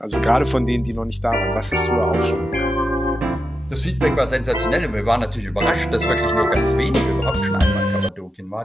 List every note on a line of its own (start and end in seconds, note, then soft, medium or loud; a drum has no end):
0.12 0.88 C2 medium
0.12 0.74 A#3 soft
0.12 0.74 E4 soft
0.12 0.75 G4 soft
0.92 1.68 G1 medium
1.32 1.56 D4 medium
1.32 1.56 E4 soft
1.32 1.57 G4 soft
1.32 1.57 A#4 medium
1.72 2.35 E2 medium
1.72 2.34 D4 soft
1.72 2.34 F#4 soft
1.72 2.34 G4 soft
1.72 2.35 A#4 medium
2.14 2.53 E3 soft
2.14 2.54 A#3 soft
2.14 2.54 D4 soft
2.14 2.54 G4 medium
2.39 2.46 E2 soft
2.53 3.29 A1 medium
2.53 3.14 C#4 medium
2.53 3.15 F4 soft
2.53 3.15 G4 soft
2.53 3.15 C5 medium
3.21 3.33 D3 medium
3.21 3.33 F3 medium
3.21 3.33 C4 medium
3.21 3.33 E4 medium
3.33 3.71 D2 medium
3.73 4.11 C2 medium
4.01 4.13 D3 medium
4.01 4.13 F3 medium
4.01 4.13 C4 medium
4.01 4.13 E4 medium
4.13 4.90 A1 medium
4.53 4.78 E4 medium
4.53 4.78 F4 soft
4.53 4.78 A4 soft
4.53 4.78 C5 medium
4.93 5.70 G1 medium
5.60 6.12 F3 soft
5.60 6.12 B3 soft
5.60 5.73 E4 medium
5.60 6.13 E4 soft
5.60 5.73 F4 medium
5.60 5.73 A4 medium
5.60 5.74 B4 medium
5.74 6.37 D2 medium
6.01 6.52 F4 medium
6.01 6.52 A4 medium
6.01 6.53 D5 medium
6.01 6.52 E5 medium
6.40 6.47 D2 soft
6.40 6.48 F#4 medium
6.54 7.30 C2 medium
6.54 6.78 G3 soft
6.54 6.79 A#3 soft
6.54 6.79 E4 soft
6.54 6.93 G4 medium
6.54 kick soft
6.54 open hi-hat soft
6.94 7.18 G3 soft
6.94 7.19 A#3 soft
6.94 7.19 E4 medium
6.94 snare medium
6.94 closed hi-hat soft
7.22 7.59 A#4 medium
7.34 8.09 G2 medium
7.34 kick soft
7.34 open hi-hat soft
7.60 7.99 C5 medium
7.60 kick medium
7.60 ride medium
8.01 8.09 C5 medium
8.01 open hi-hat soft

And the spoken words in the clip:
Also gerade von denen, die noch nicht da waren. Was hast du da aufschnappen können? Ne? Das Feedback war sensationell und wir waren natürlich überrascht, dass wirklich nur ganz wenige überhaupt schon einmal in Kappadokien war.